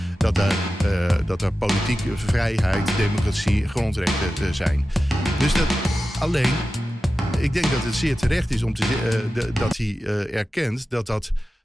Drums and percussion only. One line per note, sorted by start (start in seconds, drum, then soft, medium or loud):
0.21 kick loud
0.21 closed hi-hat medium
0.36 mid tom loud
0.51 snare loud
0.51 closed hi-hat medium
0.80 kick loud
0.80 closed hi-hat medium
1.10 kick loud
1.10 closed hi-hat medium
1.40 closed hi-hat medium
1.69 snare loud
1.69 closed hi-hat medium
1.99 closed hi-hat medium
2.29 kick loud
2.29 closed hi-hat medium
2.58 kick loud
2.58 closed hi-hat medium
2.73 mid tom loud
2.88 snare loud
2.88 closed hi-hat medium
3.18 kick medium
3.18 closed hi-hat medium
3.48 kick loud
3.48 closed hi-hat medium
3.77 closed hi-hat medium
4.07 snare loud
4.07 closed hi-hat medium
4.37 closed hi-hat medium
4.66 kick loud
4.66 closed hi-hat medium
4.96 kick loud
4.96 closed hi-hat medium
5.11 mid tom loud
5.26 snare medium
5.26 closed hi-hat medium
5.41 snare medium
5.55 snare medium
5.55 closed hi-hat medium
5.70 snare medium
5.85 kick loud
5.85 closed hi-hat medium
5.85 crash loud
6.15 closed hi-hat medium
6.45 snare loud
6.45 closed hi-hat medium
6.74 closed hi-hat medium
7.04 kick loud
7.04 closed hi-hat medium
7.19 mid tom medium
7.34 kick loud
7.34 closed hi-hat medium
7.63 snare loud
7.63 closed hi-hat medium
7.93 closed hi-hat medium
8.23 kick loud
8.23 closed hi-hat medium
8.53 closed hi-hat medium
8.82 snare loud
8.82 closed hi-hat medium
9.12 closed hi-hat medium
9.42 closed hi-hat medium
9.56 mid tom medium